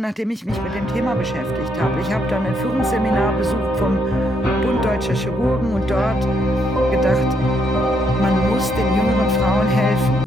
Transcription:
0.49 C2 C3 G3 D#4 G4 C5, taiko
0.82 C2 C3
1.15 C2 C3 D#3
1.48 C2 C3
1.81 C2 C3 G3 A#5
2.14 C2 C3
2.47 C3
2.79 C2 C3 G5
3.12 C2 C3 G3
3.45 C2 C3
3.78 C2 C3 D#3
4.11 C2 C3
4.44 C2 C3 G3
4.76 C2 C3 A#4 A#5
5.10 C3
5.43 C2 C3
5.76 C2 C3 G3 C4 D#4 G4 C5 G5
6.09 C2
6.42 C2
6.75 C2 C5 C6
7.09 C3
7.42 C3
7.74 C2 D#5 D#6
8.08 C3
8.41 C2
8.74 C2
9.07 C2
9.39 C2
9.72 C3
10.06 C3

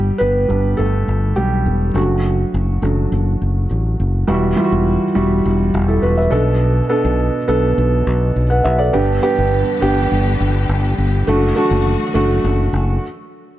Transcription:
Already playing: G1 G3 G4
0.18 G1 B3 B4
0.48 G1 G3 B3 D4
0.77 G1 A3 A4
1.08 G1
1.36 B1 G3 G4
1.66 E1
1.94 F#1 F#3 A3 D4 F#4
2.54 F#1
2.82 F#1 F#3 A3 D4
3.12 F#1
3.41 F#1
3.71 A1
4.00 F#1
4.27 E1 E3 G3 E4 F#4
4.56 G3 E4 F4
4.64 F#4
4.72 E1
5.15 E1 G3 E4 F#4
5.46 E1
5.74 E1
5.88 E4 A4
6.02 E1 F#4 B4
6.18 B4 E5
6.30 B1 B2 B3 D4 A4
6.89 B3 D4 A4
7.05 B1
7.48 B1 B3 D4 A4
7.78 B1
8.07 B1
8.36 B1
8.50 B4 F#5
8.64 B1 B4 E5
8.79 A4 D5
8.93 G1 G2 D3 G3 B3 D4 G4
9.22 B3 D4 G4
9.38 G1
9.81 G1 B3 D4 G4
10.12 G1
10.40 G1
10.69 G1
10.98 G1
11.27 F#1 F#3 A3 D4 F#4
11.56 A3 D4 F#4
11.71 F#1
12.14 F#1 A3 D4 F#4
12.44 F#1
12.73 F#1

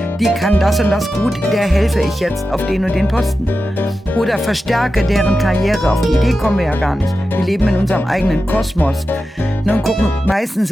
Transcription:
Already playing: F2 F3 G#3 D4 F4 A#4
0.24 F3 G#3 D4 F4 A#4 F5
0.42 D#5
0.53 D#2 D#3 G3 A#3 D4 G4
0.72 D#5
0.83 D#3 G3 A#3 D4 G4
1.01 D5
1.12 A#1 D#3 G3 A#3 D4 G4 C5
1.32 D5
1.42 D#3 G3 A#3 D4 G4 D#5
1.61 D5
1.70 D2 D3 F3 C4 D4 G#4
1.92 A#4
2.00 D3 F3 C4 D4 G#4 C5
2.28 G1 D3 F3 B3 D4 G4
2.58 D3 F3 B3 D4 G4
2.88 C2 C3 G3 A#3 D#4 G4
3.16 C3 G3 A#3 D#4 G4
3.46 G2 C3 G3 A#3 D#4 G4
3.76 C3 G3 A#3 D#4 G4
4.06 D#2 D#3 A#3 C#4 G4 A#4
4.36 D#3 A#3 C#4 G4 A#4
4.65 B1 D#3 A#3 C#4 G4 A#4
4.95 A#1 D#3 A#3 C#4 G4 A#4
5.16 D#5
5.24 G#1 D#3 F#3 B3 D#4 G#4
5.54 D#3 F#3 B3 D#4 G#4
5.74 B4
5.83 A#1 D#3 F#3 B3 D#4 G#4
6.03 A#4
6.12 B1 D#3 F#3 B3 D#4 G#4
6.31 G#4
6.41 C#2 C#3 E3 B3 C#4 G#4
6.72 C#3 E3 B3 C#4 G#4
7.00 F#2 C#3 E3 A#3 C#4 F#4
7.31 C#3 E3 A#3 C#4 F#4
7.59 B1 B2 F#3 A#3 D#4 F#4
7.89 B2 F#3 A#3 D#4 F#4
8.18 F#1 B2 F#3 A#3 D#4 F#4
8.48 B2 F#3 A#3 D#4 F#4
8.78 D#2 D#3 F#3 C#4 D#4 A4
9.08 D#3 F#3 C#4 D#4 A4
9.37 G#1 D#3 F#3 C4 D#4 G#4
9.68 D#3 F#3 C4 D#4 G#4
9.86 E5
9.97 C#2 C#3 E3 B3 C#4 G#4
10.27 C#3 E3 B3 C#4 G#4

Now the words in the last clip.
die kann das und das gut, der helfe ich jetzt auf den und den Posten oder verstärke deren Karriere. Auf die Idee kommen wir ja gar nicht. Wir leben in unserem eigenen Kosmos ne, und gucken meistens